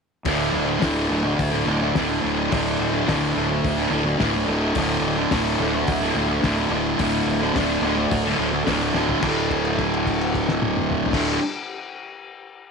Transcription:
0.25 D1 D2 A2 D3, kick, open hi-hat
0.53 D1
0.66 A2 D3
0.80 D1 D2 A2 D3, kick, snare, open hi-hat
1.09 D1 D2 A2 D3
1.23 muted distorted electric guitar stroke
1.39 D1, kick, open hi-hat
1.52 A2 D3
1.66 D1 D2 A2 D3
1.82 muted distorted electric guitar stroke
1.95 D1 D2 A2 D3, kick, snare, open hi-hat
2.09 A2 D3
2.22 D1 D2 A2 D3
2.50 D1 D2 A2 D3, kick, open hi-hat
2.80 D1
2.92 A2 D3
3.06 D1 D2 A2 D3, kick, snare, open hi-hat
3.34 D1 D2 A2 D3
3.50 muted distorted electric guitar stroke
3.64 D1, kick, open hi-hat
3.76 A2 D3
3.91 D1 D2 A2 D3
4.05 muted distorted electric guitar stroke
4.18 D1 D2 A2 D3, kick, snare, open hi-hat
4.32 A2 D3
4.47 D1 D2 A2 D3
4.75 D1 D2 A2 D3, kick, open hi-hat
5.01 D1
5.18 A2 D3
5.31 D1 D2 A2 D3, kick, snare, open hi-hat
5.59 D1 D2 A2 D3
5.74 muted distorted electric guitar stroke
5.87 D1, kick, open hi-hat
6.01 A2 D3
6.14 D1 D2 A2 D3
6.28 muted distorted electric guitar stroke
6.42 D1 D2 A2 D3, kick, snare, open hi-hat
6.56 A2 D3
6.70 D1 D2 A2 D3
6.98 D1 D2 A2, kick, open hi-hat
7.02 D3
7.26 D1
7.41 A2 D3
7.55 D1 D2 A2 D3, kick, snare, open hi-hat
7.81 D1 D2 A2
7.87 D3
7.97 muted distorted electric guitar stroke
8.11 D1, kick, open hi-hat
8.25 A2 D3
8.38 D1 D2 A2 D3
8.53 muted distorted electric guitar stroke
8.65 D1 D2 A2, kick, snare, open hi-hat
8.69 D3
8.79 A2 D3
8.94 D1 D2 A2 D3, snare
9.09 floor tom
9.21 D1 D2 A2, kick, crash
9.26 D3
9.51 kick, crash
9.65 crash
9.79 kick, crash
9.94 crash
10.07 kick, crash
10.21 crash
10.34 kick, crash
10.48 snare
10.62 high tom
10.77 mid tom
10.91 mid tom
11.06 floor tom
11.11 D1 D2 A2 D3, kick, snare, crash

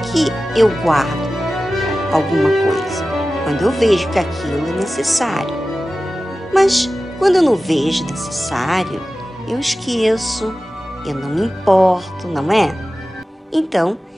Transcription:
Already playing: A#1 A#2 A#3 C#4 F#4 C#5
0.00 F#5
0.07 F#3 F#4 A#4 C#5 F#5 A#5
0.18 F#4 C#5 F#5 A#5
0.28 C#4 A#4 C#5 F#5 A#5
0.38 A#3 C#5 F#5 A#5
0.48 B1 B2 F#3 B3 F#4 B4 D5 B5
0.58 B3 B4 F#5
0.68 D4 E4 F#4 D5 E5 B5
0.78 F#4 B4 F#5
0.88 D4 F#4 B4 D5 B5
0.98 B4 D5 F#5
1.08 F#4 D5 F#5 B5
1.18 B4 D5 F#5
1.28 E4 F#4 B4 D5 E5 B5
1.38 F#4 B4 F#5
1.48 D4 F#4 D5 F#5 B5
1.59 B3 B4 F#5
1.69 G2 G3 G4 B4 D5 G5 B5
1.79 B4 G5
1.89 D4 G4 D5 B5
1.99 G4 B4 G5
2.09 C#4 G4 B4 C#5 D5 B5
2.19 B4 D5 G5
2.29 G4 D5 G5 B5
2.40 B4 D5 G5
2.49 G4 B4 D5 B5
2.59 G4 B4 G5
2.69 D4 F#4 G4 D5 F#5 B5
2.79 B3 B4 G5
2.88 E2 E3 G3 E4 G4 B4 C#5 E5
2.99 C#4 B4 E5 G5
3.08 D4 G4 C#5 D5 E5
3.18 B4 E5 G5
3.28 C#4 G4 C#5 E5
3.38 B4 E5 G5
3.48 F#3 B3 G4 B4 C#5 E5 B5
3.58 B4 E5 G5
3.67 G4 C#5 E5
3.77 C#4 B4 C#5 E5 G5
3.87 D4 G4 C#5 D5 E5
3.98 C#4 B4 E5 G5
4.07 E3 E4 F#4 C#5 E5
4.18 C#4 A#4 E5 F#5
4.28 F#4 C#5 E5
4.37 F#4 A#4 E5 F#5
4.47 A#3 F#4 A#4 C#5 E5
4.57 A#4 E5 F#5
4.66 E3 B3 F#4 B4 C#5 E5 A#5
4.76 A#4 E5 F#5
4.86 C#4 F#4 C#5 E5
4.97 A#4 E5 F#5
5.06 E4 F#4 C#5 E5
5.17 C#4 A#4 E5 F#5
5.26 D2 D3 F#3 D4 F#4 B4 D5 B5
5.36 D4 B4 F#5
5.46 F#4 D5 B5
5.56 B4 F#5
5.66 E4 F#4 D5 E5 B5
5.76 B4 F#5
5.85 F#2 F#3 F#4 A#4 C#5 F#5 A#5
5.95 A#3 A#4 F#5
6.05 C#4 F#4 C#5 A#5
6.16 F#4 A#4 F#5
6.26 C#4 F#4 A#4 C#5 A#5
6.37 A#4 C#5 F#5
6.47 B1 B2 F#3 B3 F#4 B4 D5 B5
6.56 B2 B3 B4 F#5
6.65 B2 B5
6.70 B2 D4 F#4 D5
6.79 B2 F#4 B4 F#5
6.89 B2 F#4 B4 D5 B5
6.96 B2
7.00 B2 B4 D5 F#5
7.11 B2 F#4 D5 F#5 B5
7.20 B2 B4 D5 F#5
7.28 B2 B5
7.33 B2 F#4 B4 D5
7.42 B2 F#4 B4 F#5
7.51 B2 D4 F#4 D5 B5
7.59 B2 F#5
7.63 B2 B3 B4
7.74 B1 B2 B3 B4 B5
7.84 B3
7.95 D4
8.04 E3 E4 F#4 E5 E6
8.14 D2 D3 D4 B4 D5 D6
8.25 D5
8.34 E2 E3 E4 E5 F#5 E6
8.45 D5
8.54 F#2 F#3 F#4 B4 F#5 F#6
8.65 F#4
8.74 D2 D3 D4 D5 D6
8.85 B3
8.94 C#2 A#2 C#3 C#4 C#5 C#6
9.05 F#3
9.14 B1 B2 B3 C#4 B4 B5
9.25 F#4
9.34 A#1 A#2 A#3 C#4 A#4 A#5
9.44 C#5
9.54 F#1 F#2 F#3 F#4 F#5
9.64 C#5
9.74 F#1 F#2 F#3 F#4 F#5
9.85 C#4
9.94 C#2 C#3 F#3 C#4 C#5 C#6
10.04 A#3
10.13 B1 B2 D4 B4 F#5 B5
10.24 B3
10.34 D4 F#4 B4 F#5 E6
10.44 B3
10.54 D4 B4 F#5 D6
10.63 F#5
10.73 B1 B2 D4 B4 F#5
10.83 F#5
10.93 D4 B4 F#5 E6
11.03 F#4
11.13 B3 D4 B4 F#5 F#6
11.23 F#3
11.33 G1 G2 D4 B4 G5 G6
11.44 B3
11.53 D4 B4 G5 D6
11.63 G4
11.73 D4 B4 G5 C#6
11.84 D5
11.93 G1 G2 D4 B4 G5 B5
12.03 D5
12.13 D4 B4 G5
12.23 G4
12.33 D4 B4 G5
12.43 B3
12.52 E1 E2 C#4 B4 G5 G6
12.64 B3
12.73 C#4 B4 G5
12.83 G4 E6
12.92 C#4 B4 G5 A6
13.03 C#5
13.13 E1 E2 C#4 B4 G5 G6

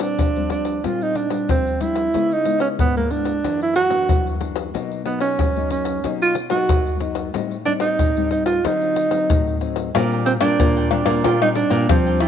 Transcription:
Already playing: A#2 G3 C4 D4
0.00 D4, pandeiro
0.19 F3, pandeiro, surdo
0.36 G3 C4 D4, pandeiro
0.50 D4, pandeiro
0.65 pandeiro
0.84 A#2 G3 C4 D4 F4, pandeiro, surdo
1.01 D#4, pandeiro
1.15 D4, pandeiro
1.30 G3 C4 D4, pandeiro
1.49 F3 C4, pandeiro, surdo
1.67 pandeiro
1.80 G3 C4 D4 E4, pandeiro
1.96 pandeiro
2.14 C#3 G#3 B3 E4, pandeiro, surdo
2.32 D#4, pandeiro
2.45 G#3 B3 E4, pandeiro
2.60 C#4, pandeiro
2.79 G#2 B3, pandeiro, surdo
2.96 G#3 A#3 B3 E4, pandeiro
3.11 D4, pandeiro
3.25 pandeiro
3.44 F#2 E3 A#3 D4, pandeiro, surdo
3.61 E4, pandeiro
3.76 F#4, pandeiro
3.90 E3 A#3 D4, pandeiro
4.09 F#2, pandeiro, surdo
4.27 pandeiro
4.40 E3 A#3 D4, pandeiro
4.56 pandeiro
4.74 B2 F#3 A#3 D#4, pandeiro, surdo
4.92 pandeiro
5.05 F#3 A#3 B3 D#4, pandeiro
5.20 C#4, pandeiro
5.39 F#2, pandeiro, surdo
5.56 F#3 A#3 D#4, pandeiro
5.70 C#4, pandeiro
5.85 pandeiro
6.04 B2 F#3 A#3 D#4, pandeiro, surdo
6.21 F4, pandeiro
6.35 pandeiro
6.50 F#3 A#3 D#4 F#4, pandeiro
6.69 F#2, pandeiro, surdo
6.87 pandeiro
7.00 F#3 A#3 D#4, pandeiro
7.15 pandeiro
7.34 A2 G3 C4 D#4, pandeiro, surdo
7.51 pandeiro
7.65 G3 C4 D4 D#4, pandeiro
7.80 D#4, pandeiro
7.99 A2, pandeiro, surdo
8.17 G3 C4 D#4, pandeiro
8.31 D#4, pandeiro
8.46 F4, pandeiro
8.65 D3 F#3 C4 D#4, pandeiro, surdo
8.82 pandeiro
8.96 pandeiro
9.11 F#3 C4 D#4, pandeiro
9.30 A2, pandeiro, surdo
9.47 pandeiro
9.61 F#3 C4 D#4, pandeiro
9.76 pandeiro
9.94 A#2 G3 C4 D4 A#4 D5 G5, pandeiro, tamborim, shaker, surdo
10.12 A#4 D5 G5, pandeiro, shaker
10.26 C4, muted cavaquinho stroke, pandeiro
10.41 A#2 G3 C4 D4 A#4 D5 G5, pandeiro, tamborim, shaker
10.59 A#2 F3, pandeiro, shaker, surdo
10.77 A#4 D5 G5, pandeiro, shaker
10.90 G3 C4 D4 A#4 D5 G5, pandeiro, tamborim, shaker
11.06 A#2 A#4 D5 G5, pandeiro, tamborim, shaker
11.24 A#2 D4 F4 A#4 D5 G5, pandeiro, shaker, surdo
11.42 G3 C4 D4 D#4 A#4 D5 G5, pandeiro, tamborim, shaker
11.55 D4, muted cavaquinho stroke, pandeiro, shaker
11.70 A#2 A#4 D5 G5, pandeiro, shaker
11.89 F3 G3 C4 D4, pandeiro, tamborim, shaker, surdo
12.06 A#4 D5 G5, pandeiro, shaker
12.20 D4 E4 A#4 D5 G5, pandeiro, tamborim

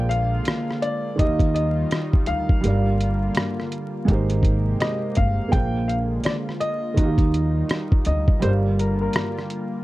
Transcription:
Already playing: A#1 D3 G#3 A#3 F4 G#4 C5 D5
0.09 F5, closed hi-hat
0.45 cross-stick, closed hi-hat
0.71 cross-stick
0.82 D5, closed hi-hat
1.16 D#2 D#3 G3 D#4 F4 D#5, kick, closed hi-hat
1.20 G4 D#5
1.25 F5
1.39 kick, closed hi-hat
1.54 D#5, closed hi-hat
1.91 cross-stick, closed hi-hat
2.13 kick
2.26 D2 F5, closed hi-hat
2.49 kick
2.61 G1 D3 G3 A#3 F4 G4, closed hi-hat
2.65 A#4 D5
2.70 F5
3.01 closed hi-hat
3.35 cross-stick, closed hi-hat
3.60 cross-stick
3.72 closed hi-hat
4.05 G#1 C3 G#3 A#3 D#4 G4, kick, closed hi-hat
4.09 G4 A#4
4.14 C5
4.30 closed hi-hat
4.43 kick, closed hi-hat
4.80 D#5, cross-stick, closed hi-hat
5.15 G1 F5, kick, closed hi-hat
5.48 A#3 F4 G5
5.53 A#1 D3 F4 G#4 C5, kick, closed hi-hat
5.57 F5
5.88 F5, closed hi-hat
6.24 D5, cross-stick, closed hi-hat
6.49 cross-stick
6.60 D#5, closed hi-hat
6.94 D#2 D#3 G3 D#4, kick, closed hi-hat
6.99 F#4 D#5
7.03 G4 F5
7.18 kick, closed hi-hat
7.34 closed hi-hat
7.69 cross-stick, closed hi-hat
7.92 kick
8.05 D2 D#5, closed hi-hat
8.28 kick
8.40 G1 D3 G3 A#3 F4 G4 C5, closed hi-hat
8.44 A#4 D5
8.49 F5
8.79 A#4, closed hi-hat
9.01 A#4
9.13 cross-stick, closed hi-hat
9.38 cross-stick
9.50 closed hi-hat

